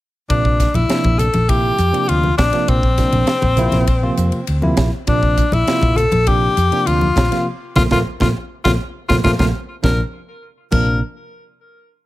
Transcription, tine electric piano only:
0.29 C3 F3 A#3 D4
0.89 C3 F3 A#3 D4
1.48 C3 F3 A#3 E4
1.92 C3 F3 A#3 D4
2.53 C3 F3 A#3 D4
2.98 C3 F3 A#3 D4
3.57 C3 F3 A#3 E4
4.02 C3 F3 A#3 F4
4.62 C3 F3 A#3 E4
5.07 C3 F3 A#3 D4
5.67 C3 F3 A#3 F4
6.26 C3 F3 A#3 D4
6.71 C3 F3 A#3 D4
7.31 C3 F3 A#3 F4
7.77 F3 A3 A#3
7.91 F3 A3 A#3
8.21 F3 A3 A#3
8.65 F3 A3 A#3
9.09 F3 A3 A#3
9.24 F3 A3 A#3
9.39 F3 A3 A#3
9.83 C3 F3 A#3 D4
10.71 C3 F3 A#3 D4

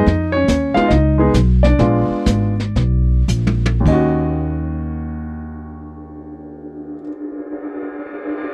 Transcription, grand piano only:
Already playing: D#4 D#5
0.32 C#5
0.37 C#4
0.74 G#3 B3 D#4 F4 F5
0.88 D#5
0.94 D#4
1.18 G#3 B3 D#4 G#4
1.63 D4 D5
1.79 G#3 B3 D4 F4
3.80 D#2
3.85 D#3 C#4 D#5
3.92 F#4

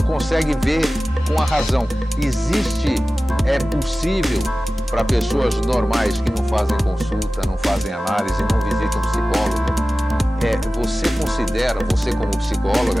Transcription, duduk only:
0.00 C4
2.33 E4
2.54 E4
2.87 D4
3.18 C4
3.39 E4
5.10 F4
5.31 G4
5.94 F4
6.15 E4
6.36 F4
6.58 G4
9.13 F4
9.35 E4
9.77 D4
10.20 C4
10.62 E4
11.91 D4
12.54 C4
12.75 C4

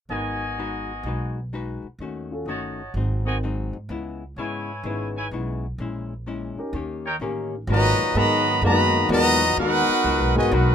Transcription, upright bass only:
0.09 G#1
1.03 B1
1.82 muted upright bass stroke
1.99 D#2
2.46 G1
2.94 G#1
3.73 G#2
3.89 C#2
4.36 G#2
4.83 G#1
5.31 B1
5.78 A#1
6.58 muted upright bass stroke
6.73 D#2
7.20 A1
7.67 G#1
7.99 muted upright bass stroke
8.15 G#2
8.62 F#2
9.09 E2
9.57 D#2
9.88 muted upright bass stroke
10.04 C#2
10.20 B1
10.35 G#1
10.51 B1

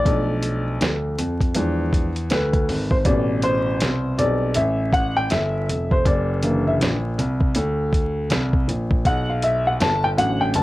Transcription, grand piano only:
0.06 B1
0.81 D2
1.18 F2
1.56 E2
2.31 D2
2.69 G#1
3.06 A1
3.81 C2
4.19 B1
4.56 A1
5.31 G1
5.68 F1
6.06 F#1
6.81 A#1
7.18 C2
7.56 D2
8.30 C2
8.68 A#1
9.05 B1
9.80 G1
10.18 A1
10.55 F#1

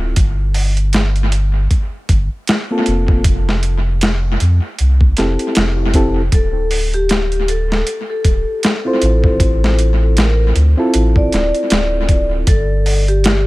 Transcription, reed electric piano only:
Already playing: C4 E4 F4 A4
2.71 A#3 C4 F4 A4
5.18 C4 E4 G4 A4
5.95 C4 E4 G4 A4
8.85 C4 E4 F4 C5
10.77 C4 E4 F4 A4

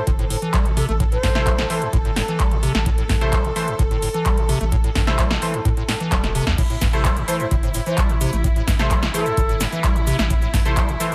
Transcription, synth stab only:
1.35 A3 E4 C5
1.70 A3 E4 C5
3.21 A3 E4 C5
3.56 A3 E4 C5
5.07 A3 E4 C5
5.42 A3 E4 C5
6.93 A3 E4 C5
7.28 A3 E4 C5
8.79 A3 E4 C5
9.14 A3 E4 C5
10.65 A3 E4 C5
11.00 A3 E4 C5

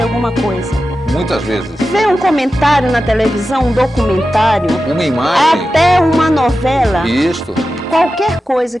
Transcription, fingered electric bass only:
0.00 A#1
0.72 C#2
1.08 A#1
2.53 A#1
3.60 A#1
3.96 F#1
5.76 F#1
6.48 A#1
6.84 F1
8.28 F1

